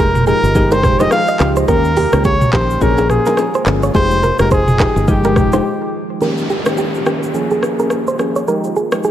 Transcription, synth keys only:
0.27 0.49 F3 medium
0.27 0.49 G#3 medium
0.27 0.49 D#4 medium
0.27 0.49 G4 medium
0.55 0.96 F3 medium
0.55 0.96 G#3 medium
0.55 0.96 D#4 medium
0.55 0.96 G4 loud
0.99 1.20 F3 medium
0.99 1.20 G#3 medium
0.99 1.20 D#4 medium
0.99 1.20 G4 medium
1.40 1.62 F3 medium
1.40 1.62 G#3 medium
1.40 1.62 D#4 medium
1.40 1.63 G4 medium
1.68 1.91 D#3 medium
1.68 1.91 A#3 medium
1.68 1.91 C#4 medium
1.68 1.91 G4 loud
2.13 2.33 D#3 medium
2.13 2.33 A#3 medium
2.13 2.33 C#4 medium
2.13 2.33 G4 medium
2.53 2.75 D#3 medium
2.53 2.75 A#3 medium
2.53 2.76 C#4 medium
2.53 2.76 G4 medium
2.81 3.22 F3 loud
2.81 3.22 A#3 medium
2.81 3.22 C#4 medium
2.81 3.22 G#4 loud
3.26 3.46 F3 medium
3.26 3.46 A#3 medium
3.26 3.46 C#4 medium
3.26 3.46 G#4 medium
3.66 3.89 F3 medium
3.66 3.89 A#3 medium
3.66 3.89 C#4 medium
3.66 3.89 G#4 medium
3.94 4.17 F3 loud
3.94 4.17 G#3 medium
3.94 4.17 D#4 medium
3.94 4.17 G4 loud
4.39 4.59 F3 medium
4.39 4.59 G#3 medium
4.39 4.60 D#4 medium
4.39 4.60 G4 medium
4.79 5.02 F3 medium
4.79 5.02 G#3 medium
4.79 5.02 D#4 medium
4.79 5.02 G4 medium
5.08 5.49 F3 medium
5.08 5.49 G#3 medium
5.08 5.49 D#4 medium
5.08 5.49 G4 loud
5.53 5.65 F3 medium
5.53 5.65 G#3 medium
5.53 5.65 D#4 medium
5.53 5.65 G4 medium
6.21 6.43 D#3 medium
6.21 6.43 A#3 medium
6.21 6.44 C#4 medium
6.21 6.44 G4 medium
6.66 7.03 D#3 medium
6.66 7.03 A#3 medium
6.66 7.03 C#4 medium
6.66 7.03 G4 medium
7.05 7.32 D#3 medium
7.05 7.32 A#3 medium
7.05 7.32 C#4 medium
7.05 7.33 G4 medium
7.34 7.75 F3 medium
7.34 7.75 A#3 medium
7.34 7.75 C#4 medium
7.34 7.75 G#4 loud
7.79 7.99 F3 medium
7.79 7.99 A#3 medium
7.79 7.99 C#4 medium
7.79 7.99 G#4 medium
8.19 8.42 F3 medium
8.19 8.42 A#3 medium
8.19 8.42 C#4 medium
8.19 8.42 G#4 medium
8.48 8.70 F3 medium
8.48 8.70 G#3 medium
8.48 8.70 D#4 medium
8.48 8.70 G4 loud
8.92 9.11 F3 medium
8.92 9.11 G#3 medium
8.92 9.11 D#4 medium
8.92 9.11 G4 medium

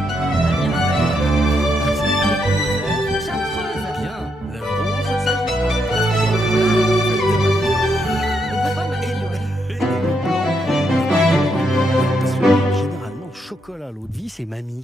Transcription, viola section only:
0.00 0.70 E5 medium
0.74 1.16 D5 medium
1.15 1.58 C5 loud
1.59 2.01 D5 loud
2.02 2.43 D5 loud
2.44 2.87 B4 medium
2.87 3.30 G4 medium
3.29 4.38 A4 medium
4.62 5.02 D5 medium
5.06 5.48 B4 medium
5.49 5.91 B4 medium
5.92 6.35 A4 loud
6.34 7.20 F#4 loud
7.21 8.06 G4 loud
8.06 8.49 A4 medium
8.49 9.57 B4 medium
9.80 9.88 E3 medium
9.80 9.89 C4 medium
10.02 10.10 E3 medium
10.02 10.10 C4 medium
10.24 10.32 E3 medium
10.24 10.32 C4 medium
10.45 10.53 E3 medium
10.45 10.54 C4 medium
10.67 10.75 E3 medium
10.67 10.75 C4 medium
10.88 10.96 E3 medium
10.88 10.96 C4 medium
11.09 11.17 F#3 medium
11.09 11.17 D4 loud
11.31 11.39 F#3 medium
11.31 11.39 D4 medium
11.53 11.61 F#3 medium
11.53 11.61 D4 medium
11.75 11.83 F#3 medium
11.75 11.84 D4 medium
11.98 12.06 F#3 medium
11.98 12.06 D4 medium
12.20 12.28 F#3 medium
12.20 12.28 D4 medium
12.43 12.68 G3 medium
12.43 12.68 D4 loud

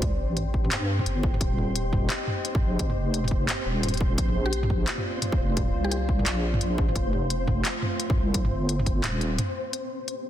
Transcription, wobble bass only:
0.00 0.18 D2 loud
0.19 0.70 A1 loud
0.71 1.05 G2 medium
1.06 1.40 G1 loud
1.41 2.09 D#1 medium
2.62 2.96 A#1 medium
2.97 3.48 F1 loud
3.66 4.17 D#1 loud
4.18 4.86 A#1 medium
5.39 5.73 F1 loud
5.74 6.25 C2 loud
6.26 6.60 A#1 medium
6.61 6.94 A#1 loud
6.96 7.64 F1 medium
8.17 8.51 C2 loud
8.52 9.02 G1 loud
9.04 9.38 D#1 loud

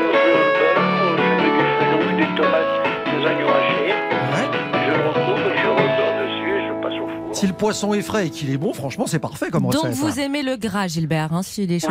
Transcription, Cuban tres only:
0.00 0.12 E4 medium
0.13 0.54 C#5 medium
0.55 0.95 F#4 medium
0.97 1.17 D5 medium
1.17 1.38 A4 medium
1.39 1.79 D5 medium
1.80 2.21 A4 medium
2.22 2.42 E4 medium
2.43 2.83 C#4 medium
2.85 3.05 A4 medium
3.06 3.46 E4 medium
3.48 3.88 C#5 medium
3.90 4.30 G#4 medium
4.32 4.52 D5 medium
4.53 4.73 B4 medium
4.73 5.14 D5 medium
5.15 5.56 B4 medium
5.57 5.77 E4 medium
5.77 8.96 A3 medium
5.77 8.96 E4 medium
5.77 8.97 A4 medium

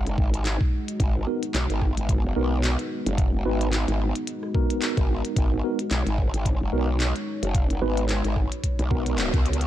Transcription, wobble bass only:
0.00 0.16 F#1 loud
0.18 0.58 G#1 loud
1.00 1.25 G#1 loud
1.54 1.68 B1 loud
1.70 1.95 G#1 loud
1.97 2.22 G#1 loud
2.24 2.34 F#1 loud
2.36 2.77 B1 medium
3.06 3.44 F#1 loud
3.45 3.86 G#1 loud
3.88 4.13 G#1 loud
4.97 5.22 G#1 loud
5.36 5.62 G#1 medium
5.91 6.04 B1 loud
6.06 6.31 G#1 loud
6.34 6.59 G#1 loud
6.61 6.71 F#1 loud
6.73 7.13 B1 loud
7.43 7.80 F#1 loud
7.82 8.22 G#1 loud
8.25 8.49 G#1 loud
8.79 9.31 B1 loud
9.34 9.67 C#2 loud

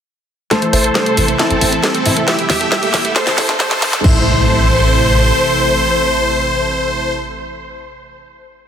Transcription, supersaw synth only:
0.51 0.66 A4 medium
0.51 0.67 C5 loud
0.73 0.89 A4 medium
0.73 0.89 C5 medium
0.95 1.26 A4 medium
0.95 1.26 C5 loud
1.39 1.70 C4 medium
1.39 1.70 A4 loud
1.83 2.14 C4 medium
1.83 2.14 A4 medium
2.28 2.43 G4 medium
2.28 2.43 E5 loud
2.50 2.65 G4 medium
2.50 2.65 E5 medium
2.72 3.03 G4 medium
2.72 3.03 E5 loud
3.16 3.47 A4 medium
3.16 3.47 C5 loud
3.60 3.91 A4 medium
3.60 3.91 C5 medium
4.04 7.13 C5 loud

